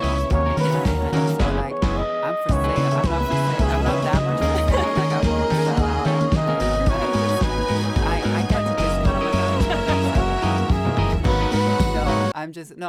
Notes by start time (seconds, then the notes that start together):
Already playing: C#3 E3 G#3 B3 E4 C#5 E5
0.02 C#2 E4 B4 D#5, open hi-hat, low conga
0.18 muted clean electric guitar stroke, closed hi-hat
0.30 D#2 D#3 F#3 A#3 C#4 F#4 C#5, muted clean electric guitar stroke, kick, closed hi-hat, muted conga, low conga
0.46 C#4 F#4 A#4, muted conga
0.57 D#3 C#4 F#4 A#4 B4, open hi-hat, high conga
0.72 D#3 F#3 A#3 C#4, closed hi-hat
0.85 D#2 A#4, kick, snare, closed hi-hat, muted conga
1.00 muted clean electric guitar stroke, muted conga, high conga
1.12 D#3 F#3 A#3 C#4 F#4 A#4, open hi-hat, low conga
1.27 muted clean electric guitar stroke, snare, closed hi-hat
1.38 F#1 E3 G#3 B3 C#4 E4 G#4 B4, kick, snare, crash
1.69 C#5
1.82 F#1 E3 G#3 B3 C#4 E4 G#4 B4, kick, snare, crash
1.98 D#5
2.48 C#2 C#3 D#3 E3 G#3 B3 C#4 B4 E5, muted clean electric guitar stroke, kick, closed hi-hat, low conga
2.52 C#5
2.64 E4 G#4 B4, muted conga
2.75 C#3 E4 G#4 B4, open hi-hat, high conga
2.91 D#3 G#3 B3, muted clean electric guitar stroke, closed hi-hat
2.98 E3
3.04 C#2 B4, kick, snare, closed hi-hat, muted conga
3.19 muted clean electric guitar stroke, muted conga, high conga
3.30 C#3 E4 G#4 B4, open hi-hat, low conga
3.46 D#3 E3 G#3 B3, muted clean electric guitar stroke, snare, closed hi-hat
3.59 C#2 G#4, kick, closed hi-hat, muted conga, high conga
3.73 muted clean electric guitar stroke, muted conga
3.82 E3 E4 D#5
3.86 C#3 D#3 G#3 B3 G#4 B4 C#5, open hi-hat
4.02 muted clean electric guitar stroke, closed hi-hat, high conga
4.12 C#3, muted clean electric guitar stroke, kick, snare, closed hi-hat, muted conga
4.17 D#5
4.28 E3 G#3 B3 D#4, muted clean electric guitar stroke, muted conga, high conga
4.40 D#2 G#3 A#3 C#4 D#4 G#4 A#4 D#5, open hi-hat, low conga
4.57 muted clean electric guitar stroke, closed hi-hat
4.67 C#5, muted clean electric guitar stroke, kick, closed hi-hat, low conga
4.83 C#4 G#4 A#4, muted conga
4.95 D#3 C#4 G#4 A#4, open hi-hat, high conga
5.10 G#3 A#3 C#4 D#4, muted clean electric guitar stroke, closed hi-hat
5.23 D#2 A#4, kick, snare, closed hi-hat
5.38 muted clean electric guitar stroke, high conga
5.50 D#3 C#4 G#4 A#4, open hi-hat, low conga
5.65 G#3 A#3 C#4 F#4, muted clean electric guitar stroke, closed hi-hat
5.77 D#2 G#4, kick, closed hi-hat, high conga
5.93 muted clean electric guitar stroke, muted conga
6.04 D#3 G#3 A#3 C#4 D#4 G#4 A#4 C#5, open hi-hat
6.20 muted clean electric guitar stroke, closed hi-hat, high conga
6.32 D#3 D#5, muted clean electric guitar stroke, kick, snare, closed hi-hat
6.47 G#3 A#3 C#4 D#4 G#4 A#4, muted conga, high conga
6.58 G#1 B2 F#3 B3 D#4 F#4 A#4 B4 G#5, open hi-hat, low conga
6.75 muted clean electric guitar stroke, closed hi-hat
6.86 C#5, muted clean electric guitar stroke, kick, closed hi-hat, muted conga, low conga
7.01 B3 F#4 A#4, muted conga
7.13 G#2 B3 F#4 A#4, open hi-hat, high conga
7.28 F#3 B3 C#4 A#4, closed hi-hat
7.36 D#4
7.41 G#1 B4, kick, snare, closed hi-hat, muted conga
7.56 muted clean electric guitar stroke, muted conga, high conga
7.68 G#2 B3 F#4 A#4, open hi-hat, low conga
7.83 F#3 B3 D#4 A#4, muted clean electric guitar stroke, closed hi-hat
7.96 G#1 G#4, kick, closed hi-hat, muted conga, high conga
8.11 muted clean electric guitar stroke
8.22 G#2 F#3 B3 D#4 F#4 A#4, open hi-hat
8.38 muted clean electric guitar stroke, closed hi-hat, high conga
8.50 G#2 D#5, muted clean electric guitar stroke, kick, snare, closed hi-hat, muted conga
8.65 F#3 A#3 B3 D#4, muted clean electric guitar stroke, high conga
8.77 F#1 C#3 D#3 E3 G#3 A3 C#4 E4 A#4 D#5 E5, open hi-hat, low conga
8.84 A#3
8.93 muted clean electric guitar stroke, closed hi-hat
9.05 C#5, muted clean electric guitar stroke, kick, closed hi-hat, muted conga, low conga
9.21 E4 A#4 D#5, muted conga
9.32 F#2 E4 A#4 D#5, open hi-hat, high conga
9.47 E3 G#3 A#3 E4, muted clean electric guitar stroke, closed hi-hat
9.60 F#1 A#4, kick, snare, closed hi-hat, muted conga
9.77 muted clean electric guitar stroke, high conga
9.88 F#2 E4 A#4 D#5, open hi-hat, low conga
10.02 E3 G#3 A#3 C#4, muted clean electric guitar stroke, snare, closed hi-hat
10.15 F#1 F#4, kick, closed hi-hat, high conga
10.31 muted clean electric guitar stroke
10.41 F#2 D#3 E3 G#3 A#3 E4 A#4 D#5, open hi-hat
10.58 muted clean electric guitar stroke, closed hi-hat, high conga
10.69 F#2 G#4, muted clean electric guitar stroke, kick, high tom
10.85 D#3 E3 G#3 A#3, muted clean electric guitar stroke, mid tom, muted conga, high conga
10.97 F#1 E4 A#4 D#5, mid tom, low conga
11.12 muted clean electric guitar stroke, floor tom
11.24 G#1 B2 F#3 G#3 A#3 B3 D#4 F#4 B4 F#5, muted clean electric guitar stroke, kick, crash, muted conga, low conga
11.40 D#4 F#4 B4, muted conga
11.51 G#2 D#4 F#4 B4, open hi-hat, high conga
11.66 F#3 G#3 B3 D#4, muted clean electric guitar stroke
11.79 G#1, kick, snare, closed hi-hat, tambourine
11.96 muted clean electric guitar stroke, high conga
12.05 G#2 F#3 A#3 B3 D#4 F#4 B4 C#5, open hi-hat, low conga
12.23 muted clean electric guitar stroke, snare